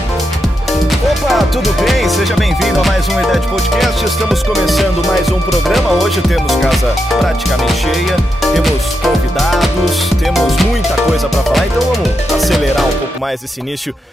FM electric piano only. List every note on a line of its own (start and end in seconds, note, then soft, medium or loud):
0.09 0.18 F4 medium
0.09 0.18 A4 medium
0.09 0.18 A#4 medium
0.09 0.18 C5 medium
0.68 0.85 D#3 medium
0.68 0.85 D#4 medium
0.68 0.85 G4 medium
0.68 0.85 A#4 medium
0.68 0.85 D5 medium
1.30 1.55 F3 medium
1.30 1.55 D#4 medium
1.30 1.55 F4 medium
1.30 1.55 A4 medium
1.30 1.55 C5 loud
1.78 1.99 F3 medium
1.78 1.99 D#4 medium
1.78 1.99 F4 medium
1.78 1.99 A4 medium
1.78 1.99 C5 medium
2.03 2.17 F3 medium
2.03 2.17 D#4 medium
2.03 2.17 F4 medium
2.03 2.17 A4 medium
2.03 2.17 C5 medium
2.62 2.78 C3 medium
2.62 2.78 D#4 medium
2.62 2.78 G4 medium
2.62 2.78 A#4 medium
2.62 2.78 C5 medium
3.24 3.49 A#3 medium
3.24 3.49 F4 medium
3.24 3.49 A4 medium
3.24 3.49 A#4 medium
3.24 3.49 D5 loud
3.72 3.92 A#3 medium
3.72 3.92 F4 medium
3.72 3.92 A4 medium
3.72 3.92 A#4 medium
3.72 3.92 D5 medium
3.96 4.06 F4 medium
3.96 4.06 A4 medium
3.96 4.06 A#4 medium
3.96 4.06 C5 medium
4.55 5.01 D#3 medium
4.55 5.01 D#4 medium
4.55 5.01 G4 medium
4.55 5.01 A#4 medium
4.55 5.01 D#5 medium
5.04 5.20 F3 medium
5.04 5.20 D#4 medium
5.04 5.20 G4 medium
5.04 5.20 A#4 medium
5.04 5.20 D5 medium
5.65 5.86 F3 medium
5.65 5.86 D#4 medium
5.65 5.86 F4 medium
5.65 5.86 A4 medium
5.65 5.86 C5 medium
5.90 6.04 F3 medium
5.90 6.04 D#4 medium
5.90 6.04 F4 medium
5.90 6.04 A4 medium
5.90 6.04 C5 medium
6.49 6.65 C3 medium
6.49 6.65 D#4 medium
6.49 6.65 G4 medium
6.49 6.65 A#4 medium
6.49 6.65 C5 medium
7.11 7.36 A#3 medium
7.11 7.36 F4 medium
7.11 7.36 A4 medium
7.11 7.36 A#4 medium
7.11 7.36 D5 loud
7.59 7.79 A#3 medium
7.59 7.79 F4 medium
7.59 7.79 A4 medium
7.59 7.79 A#4 medium
7.59 7.79 D5 medium
7.83 7.93 F4 medium
7.83 7.93 A4 medium
7.83 7.93 A#4 medium
7.83 7.93 C5 medium
8.42 8.59 D#3 medium
8.42 8.59 D#4 medium
8.42 8.59 G4 medium
8.42 8.59 A#4 medium
8.42 8.59 D5 medium
9.04 9.29 F3 medium
9.04 9.29 D#4 medium
9.04 9.29 F4 medium
9.04 9.29 A4 medium
9.04 9.29 C5 loud
9.53 9.73 F3 medium
9.53 9.73 D#4 medium
9.53 9.73 F4 medium
9.53 9.73 A4 medium
9.53 9.73 C5 medium
9.77 9.91 F3 medium
9.77 9.91 D#4 medium
9.77 9.91 F4 medium
9.77 9.91 A4 medium
9.77 9.91 C5 medium
10.36 10.53 C3 medium
10.36 10.53 D#4 medium
10.36 10.53 G4 medium
10.36 10.53 A#4 medium
10.36 10.53 C5 medium
10.98 11.23 A#3 loud
10.98 11.23 F4 medium
10.98 11.23 A4 medium
10.98 11.23 A#4 medium
10.98 11.23 D5 loud
11.46 11.66 A#3 medium
11.46 11.66 F4 medium
11.46 11.66 A4 medium
11.46 11.66 A#4 medium
11.46 11.66 D5 medium
11.70 11.80 F4 medium
11.70 11.80 A4 medium
11.70 11.80 A#4 medium
11.70 11.80 C5 medium
12.29 12.75 D#3 medium
12.29 12.75 D#4 medium
12.29 12.75 G4 medium
12.29 12.75 A#4 medium
12.29 12.75 D#5 medium
12.78 12.94 F3 medium
12.78 12.94 D#4 medium
12.78 12.94 G4 medium
12.78 12.94 A#4 medium
12.78 12.94 D5 medium